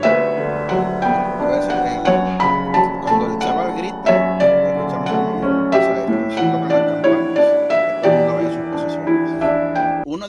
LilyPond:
<<
  \new Staff \with { instrumentName = "Felt piano" } { \time 6/8 \key d \major \tempo 4. = 60 << { e''4 fis''8 g''4 fis''8 | fis''8 b''8 a''8 a''8 fis''4 | e''8 d''4 fis''4 e''8~ | e''8 fis''8 d''8 cis''8 d''8 e''8 |
d''2 e''8 g''8 | } \\ { b'4. r4. | cis''4. r4. | cis''4. r4 g'8~ | g'4 r2 |
g'2 r4 | } >> }
  \new Staff \with { instrumentName = "Felt piano" } { \clef bass \time 6/8 \key d \major <d, b d'>8 d8 fis8 b8 d'4 | fis,8 cis8 fis8 a4. | fis,8 cis8 d8 a8 cis'4 | a,8 e8 d'8 e'8 d'4 |
e,8 e8 d'8 e'8 d'4 | }
>>